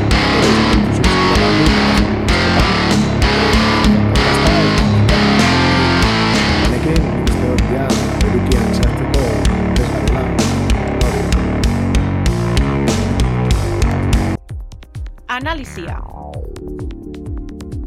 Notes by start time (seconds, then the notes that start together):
0.11 C#1 C#2 G#2 C#3, kick
0.42 D1 D2 A2 D3, snare, china
0.73 C#1 C#2 G#2, kick
1.04 F#1 F#2 C#3 F#3, kick, china
1.35 G#1 G#2 D#3 G#3, kick
1.66 C#1 C#2 G#2 C#3, kick, china
1.98 C#1 C#2 G#2, kick
2.28 F1 F2 C3 F3, kick, china
2.60 D1 D2 A2 D3, kick
2.91 C#1 C#2 G#2, snare, china
3.22 C#1 C#2 G#2 C#3, kick
3.53 D1 D2 A2 D3, kick, china
3.84 C#1 C#2 G#2, kick
4.16 C#1 C#2 G#2 C#3, kick, china
4.47 G#1 G#2 D#3 G#3, kick
4.78 C#1 C#2 G#2, kick, china
5.09 C#1 C#2 G#2 C#3, kick
5.39 F1 F2 C3 F3, snare, china
6.02 A1 A2 E3 A3, kick, china
6.34 C#1 C#2 G#2 C#3, snare
6.49 floor tom
6.65 C#1, kick, open hi-hat
6.96 C#1, kick
7.27 F1, kick, open hi-hat
7.58 G#1, kick
7.90 C#1, snare, open hi-hat
8.21 F#1, kick
8.52 D1, kick, open hi-hat
8.83 C#1, kick
9.14 C#1, kick, open hi-hat
9.45 D1, kick
9.76 C#1, kick, open hi-hat
10.08 C#1, kick
10.39 F#1, snare, open hi-hat
10.70 C#1, kick
11.01 C#1, kick, open hi-hat
11.32 D1, kick
11.63 F#1, kick, open hi-hat
11.95 F#1, kick
12.26 A#1, kick, open hi-hat
12.57 C#2, kick
12.88 F#1, snare, open hi-hat
13.20 B1, kick
13.51 G1, kick, open hi-hat
13.82 F#1, kick
14.13 F#1, kick, open hi-hat